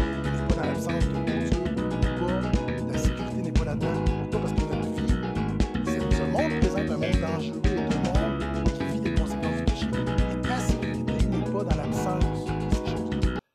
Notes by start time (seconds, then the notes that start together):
0.00 C#2 C#3 G#3 B3 E4 G#4 B4
0.13 muted clean electric guitar stroke, closed hi-hat, muted conga
0.24 C#2 B3 E4 G#4, closed hi-hat
0.38 B3 E4 G#4, closed hi-hat
0.50 C#3 G#3 E4 A#4, muted clean electric guitar stroke, kick, snare, muted conga
0.57 B4
0.63 F#2 B3 E4 G#4
0.75 muted clean electric guitar stroke, closed hi-hat, high conga, low conga
0.89 E2, muted clean electric guitar stroke, closed hi-hat
1.00 C#2, muted clean electric guitar stroke, kick, closed hi-hat, muted conga, low conga
1.14 B3 E4 G#4, closed hi-hat, muted conga
1.27 E2 B3 E4 G#4, closed hi-hat, high conga
1.40 muted clean electric guitar stroke, closed hi-hat
1.52 B3 E4 G#4, kick, snare
1.65 C#2, muted clean electric guitar stroke, closed hi-hat, muted conga, high conga
1.76 B1 B2 G#3 D#4 B4, muted clean electric guitar stroke, closed hi-hat, low conga
1.91 A#1 B3 D#4 G#4, closed hi-hat
2.02 B1 B3 D#4 G#4, kick, closed hi-hat, muted conga
2.16 muted clean electric guitar stroke, closed hi-hat
2.28 B1, muted clean electric guitar stroke, closed hi-hat
2.41 D#4 G#4, snare, closed hi-hat
2.45 B3
2.53 B2 G#3 B3 C#4 D#4 G#4 B4, kick, snare, muted conga
2.60 D#4
2.68 D#2, muted clean electric guitar stroke, muted conga
2.78 muted clean electric guitar stroke, closed hi-hat, high conga, low conga
2.93 C#2 B3 D#4 A#4, closed hi-hat
3.03 B1, muted clean electric guitar stroke, kick, closed hi-hat, low conga
3.18 B3 D#4 G#4, closed hi-hat
3.30 muted clean electric guitar stroke, closed hi-hat, high conga
3.44 muted clean electric guitar stroke, closed hi-hat
3.55 G#1, muted clean electric guitar stroke, kick, snare, muted conga
3.70 muted clean electric guitar stroke, closed hi-hat, high conga
3.80 G#1 G#3 B3 D#4 F#4 G#4 A#4, closed hi-hat, low conga
3.88 B4
3.94 B3 F#4 G#4, closed hi-hat
4.06 B3 F#4 G#4, kick, closed hi-hat
4.21 muted clean electric guitar stroke
4.32 G#1 B3 F#4 G#4, closed hi-hat
4.46 B3 F#4 G#4, closed hi-hat
4.57 G#3 D#4 F#4 A#4, muted clean electric guitar stroke, kick, snare
4.71 G#1 B3 F#4 G#4, muted conga
4.83 muted clean electric guitar stroke, closed hi-hat, high conga, low conga
4.97 C#2, muted clean electric guitar stroke, closed hi-hat
5.08 B1, muted clean electric guitar stroke, kick, closed hi-hat, muted conga, low conga
5.23 B3 F#4 G#4
5.35 G#1 B3 F#4 G#4, closed hi-hat, high conga
5.48 muted clean electric guitar stroke, closed hi-hat
5.60 B3 F#4 G#4, kick, snare, muted conga
5.74 B1, muted clean electric guitar stroke, high conga
5.86 D#2 D#3 A#3 F#4 C#5, muted clean electric guitar stroke, closed hi-hat, low conga
5.99 C#2 C#4 F#4 A#4, closed hi-hat
6.11 D#2 C#4 F#4 A#4, kick, closed hi-hat, muted conga
6.25 muted clean electric guitar stroke, closed hi-hat, muted conga
6.36 D#2, muted clean electric guitar stroke, closed hi-hat
6.50 C#4 F#4 A#4, closed hi-hat
6.61 D#3 A#3 C#4 F#4 A#4 C#5, kick, snare
6.75 D#2, muted clean electric guitar stroke, closed hi-hat, muted conga
6.87 muted clean electric guitar stroke, open hi-hat, high conga, low conga
7.01 G#2 C#4 F#4 C#5, closed hi-hat
7.12 F#2, muted clean electric guitar stroke, kick, closed hi-hat, low conga
7.26 C#4 F#4 A#4, closed hi-hat, muted conga
7.39 muted clean electric guitar stroke, closed hi-hat, high conga
7.52 muted clean electric guitar stroke, closed hi-hat
7.64 D#2 C#5 F#5, muted clean electric guitar stroke, kick, snare
7.77 C#4 F#4 A#4 D#5 G#5, high conga
7.90 B1 C#4 F#4 A#4 D#5 A#5, snare, low conga
8.03 C#5 F#5, muted clean electric guitar stroke, snare
8.14 C#2 C#3 G#3 B3 D#4 E4 G#4 B4, kick, closed hi-hat, muted conga
8.21 E4
8.29 muted clean electric guitar stroke
8.40 C#2 B3 E4 G#4, closed hi-hat
8.54 B3 E4 G#4, snare, closed hi-hat
8.64 C#3 G#3 E4 B4, muted clean electric guitar stroke, kick, snare, muted conga
8.79 F#2 B3 E4 G#4, closed hi-hat
8.91 muted clean electric guitar stroke, closed hi-hat, high conga, low conga
9.05 E2, muted clean electric guitar stroke, closed hi-hat
9.16 C#2, muted clean electric guitar stroke, kick, closed hi-hat, low conga
9.30 B3 E4 G#4
9.42 E2 B3 E4 G#4, closed hi-hat, high conga
9.57 muted clean electric guitar stroke, closed hi-hat
9.67 B3 E4 G#4, kick, snare, muted conga
9.81 C#2, muted clean electric guitar stroke, closed hi-hat, muted conga, high conga
9.91 B1 B2 G#3 D4 B4, muted clean electric guitar stroke, closed hi-hat, low conga
9.98 D#4
10.06 A#1 B3 D#4 G#4, closed hi-hat
10.18 B1 B3 D#4 G#4, kick, closed hi-hat
10.32 muted clean electric guitar stroke, muted conga
10.43 B1, muted clean electric guitar stroke, closed hi-hat
10.57 B3 D#4 G#4, snare, closed hi-hat
10.68 B2 G#3 B3 D#4 G#4, kick, snare, muted conga
10.82 D#2, muted clean electric guitar stroke, closed hi-hat, muted conga
10.94 muted clean electric guitar stroke, closed hi-hat, high conga, low conga
11.07 C#2 B3 D#4 A#4, closed hi-hat
11.19 B1, muted clean electric guitar stroke, kick, closed hi-hat, muted conga, low conga
11.32 B3 D#4 G#4, muted conga
11.45 B4, muted clean electric guitar stroke, closed hi-hat, high conga
11.59 muted clean electric guitar stroke, closed hi-hat
11.70 G#1 D#5, muted clean electric guitar stroke, kick, snare, muted conga
11.84 B3 D#4 G#4, high conga
11.94 G#1 G#3 B3 D#4 F#4 G#4 B4 F#5, closed hi-hat, low conga
12.09 muted clean electric guitar stroke, closed hi-hat
12.20 B3 F#4 G#4, kick, closed hi-hat, muted conga
12.35 muted clean electric guitar stroke
12.46 G#1 B3 F#4 G#4, closed hi-hat
12.60 B3 F#4 G#4, closed hi-hat
12.71 G#3 D#4 F#4 B4, muted clean electric guitar stroke, kick, snare
12.85 G#1 B3 F#4 G#4, muted conga
12.96 muted clean electric guitar stroke, closed hi-hat, high conga, low conga
13.11 C#2, muted clean electric guitar stroke, closed hi-hat
13.22 B1, muted clean electric guitar stroke, kick, closed hi-hat, muted conga, low conga
13.36 G#4, muted conga